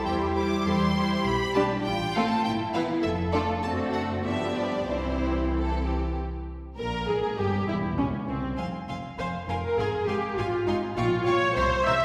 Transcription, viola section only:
0.06 G3 E4
0.35 G3 E4
0.65 G3 E4
0.95 G3 E4
1.56 G3 D4
2.16 A3 C4
2.75 E3 B3
3.34 A3 D4
3.64 A3 C4
4.26 F3 B3
4.89 E3 C4
6.77 A#4
7.08 G#4
7.22 G#4
7.37 G4
7.67 E4
7.97 C#4
8.28 C4
9.18 C5
9.49 A#4
9.64 A#4
9.78 G#4
10.07 G4
10.37 F4
10.66 D#4
10.95 F4
11.25 C#5
11.55 C5
11.86 E5

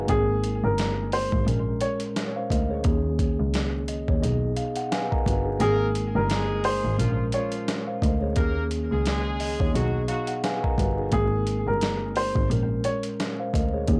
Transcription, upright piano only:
0.09 G#4
0.64 A#4
1.13 C5
1.81 C#5
5.61 G#4
6.16 A#4
6.65 C5
7.34 C#5
11.13 G#4
11.68 A#4
12.17 C5
12.85 C#5

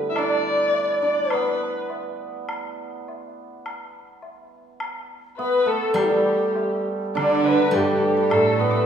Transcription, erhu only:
0.10 E5
0.17 D5
1.02 D5
1.32 B4
5.37 B4
5.68 A4
5.97 G4
6.10 G4
7.16 D5
7.45 B4
7.75 G4
8.19 G4
8.33 A4
8.60 B4
8.71 B5 D6
8.80 A5

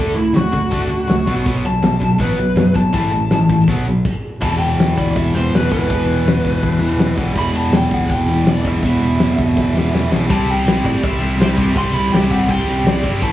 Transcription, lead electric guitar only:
Already playing: A4
0.14 E4
0.35 F#4
1.66 A5
2.21 B4
2.76 A5
2.93 A5
4.43 A5
4.59 G5
4.97 D5
5.17 E5
5.35 C5
5.56 B4
5.72 B4
7.39 B5
7.56 A5
7.75 G5
7.94 F#5
8.11 G5
8.49 D5
8.67 E5
10.32 A5
10.51 G5
10.86 D5
11.04 E5
11.41 C5
11.78 C6
11.94 B5
12.12 G5
12.32 F#5
12.49 G5
12.88 D5
13.23 A5

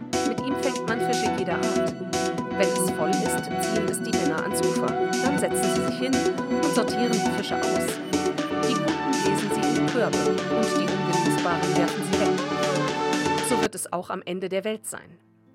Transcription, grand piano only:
0.13 E4 F#4 B4 F#5
0.51 E4 F#4 B4 F#5
0.88 E4 F#4 B4 F#5
1.26 E4 F#4 B4 A5
1.51 E4 F#4 B4 F#5
1.76 E4 F#4 B4 E5
2.13 E4 F#4 B4 F#5
2.51 E4 F#4 B4 F#5
2.88 E4 F#4 B4 F#5
3.26 E4 F#4 B4 A5
3.51 E4 F#4 B4 F#5
3.76 E4 F#4 B4 E5
4.13 E4 F#4 B4 F#5
4.51 E4 F#4 B4 F#5
4.88 E4 F#4 B4 F#5
5.26 E4 F#4 B4 A5
5.51 E4 F#4 B4 F#5
5.76 E4 F#4 B4 E5
6.13 E4 F#4 B4 F#5
6.51 E4 F#4 B4 F#5
6.88 E4 F#4 B4 F#5
7.26 E4 F#4 B4 A5
7.51 E4 F#4 B4 F#5
7.76 E4 F#4 B4 E5
8.13 D4 F#4 A4 F#5
8.51 D4 F#4 A4 F#5
8.88 D4 F#4 A4 F#5
9.26 D4 F#4 A4 A5
9.51 D4 F#4 A4 F#5
9.76 D4 F#4 A4 E5
10.13 D4 F#4 A4 F#5
10.51 D4 F#4 A4 F#5
10.88 D4 F#4 A4 F#5
11.26 D4 F#4 A4 A5
11.51 D4 F#4 A4 F#5
11.76 D4 F#4 A4 E5
12.13 D4 F#4 A4 F#5
12.51 D4 F#4 A4 F#5
12.88 D4 F#4 A4 F#5
13.26 D4 F#4 A4 A5
13.51 D4 F#4 A4 F#5

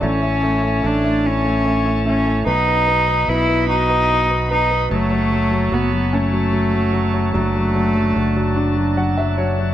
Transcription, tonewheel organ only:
Already playing: A5
0.03 E4 C#5
2.48 F#4 D#5 B5
4.91 C#5 A5
7.35 D4 F#4

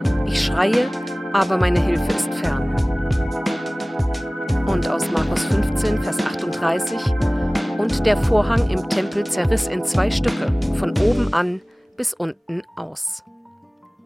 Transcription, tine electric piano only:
0.04 F3 A3 C4 D4
1.74 F3 A3 C4 D4
2.43 E3 G#3 B3 C#4
4.48 E3 G#3 B3 C#4
5.15 E3 G#3 B3 C#4
5.49 F3 A3 C4 D4
7.20 F3 A3 C4 D4
7.88 E3 G#3 B3 C#4
9.93 E3 G#3 B3 C#4
10.60 E3 G#3 B3 C#4
10.96 D3 G3 A#3 D4

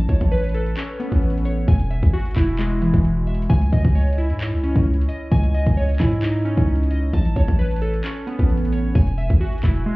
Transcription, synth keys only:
Already playing: A5
0.09 C#5
0.32 B4
0.54 A4
0.77 C#4
1.00 B3
1.45 C#5
1.68 G#5
1.91 E5
2.13 F#4
2.36 E4
2.59 G#3
2.82 E3
3.27 E5
3.50 G#5
3.72 D#5
3.95 C#5
4.18 E4
4.63 C#4
5.09 D#5
5.32 G#5
5.54 D#5
5.77 C#5
6.00 E4
6.23 D#4
6.45 C#4
6.91 D#5
7.13 A5
7.36 C#5
7.59 B4
7.82 A4
8.04 C#4
8.27 B3
8.72 C#5
8.95 G#5
9.18 E5
9.41 F#4
9.63 E4
9.86 G#3

